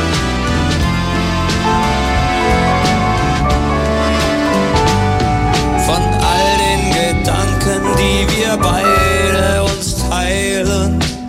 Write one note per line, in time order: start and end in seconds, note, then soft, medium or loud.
0.00 1.67 A1 soft
0.00 0.54 A3 soft
0.00 0.54 C#4 soft
0.00 0.55 E4 soft
0.00 1.07 A4 soft
0.00 1.69 B4 medium
0.00 1.69 E5 medium
0.00 1.10 A5 medium
0.00 1.70 B5 medium
0.54 1.07 A3 soft
0.54 1.08 C#4 soft
0.54 1.08 E4 soft
1.11 1.63 A3 soft
1.11 1.64 C#4 soft
1.11 1.63 E4 soft
1.64 4.70 A1 medium
1.64 2.40 A4 medium
1.64 3.75 F#5 medium
1.64 2.44 A5 medium
1.92 2.34 A3 soft
2.17 2.59 C#4 soft
2.41 2.85 A3 soft
2.41 2.67 B4 medium
2.41 2.68 B5 medium
2.67 3.11 G4 soft
2.67 3.42 C#5 medium
2.67 3.45 C#6 medium
2.94 3.36 A3 soft
3.22 3.63 C#4 soft
3.44 3.88 A3 soft
3.44 3.70 D5 medium
3.44 3.71 D6 medium
3.69 4.13 G4 soft
3.69 4.44 C#5 medium
3.69 4.76 E5 medium
3.69 4.47 C#6 medium
3.97 4.38 C#4 soft
4.23 4.64 G4 soft
4.46 4.73 C#4 soft
4.46 4.65 B4 medium
4.46 4.66 B5 medium
4.68 4.74 B5 medium
4.74 7.82 D2 medium
4.74 5.45 A4 medium
4.74 5.74 F#5 medium
4.74 5.49 A5 medium
5.01 5.40 A3 soft
5.24 5.64 D4 soft
5.48 5.89 A3 soft
5.48 5.72 G#4 medium
5.48 5.73 G#5 medium
5.72 6.74 F#4 medium
5.72 7.85 F#5 medium
5.72 6.26 G#5 medium
6.00 6.40 A3 soft
6.24 6.66 D4 soft
6.24 6.77 A5 medium
6.50 6.92 A3 soft
6.76 7.19 F#4 soft
6.76 7.31 F#5 medium
7.03 7.48 D4 soft
7.29 7.76 F#4 soft
7.29 8.61 D5 medium
7.60 7.87 D4 soft
7.84 9.55 E1 medium
7.84 9.55 E2 medium
7.84 8.58 B4 medium
7.84 8.61 B5 medium
8.12 8.52 G#3 soft
8.37 8.77 D4 soft
8.60 9.01 G#3 soft
8.60 8.84 D5 medium
8.60 8.86 D6 medium
8.84 9.24 F#4 soft
8.84 9.55 C#5 medium
8.84 9.54 E5 medium
8.84 9.55 E6 loud
9.11 9.49 G#3 soft
9.33 9.55 D4 soft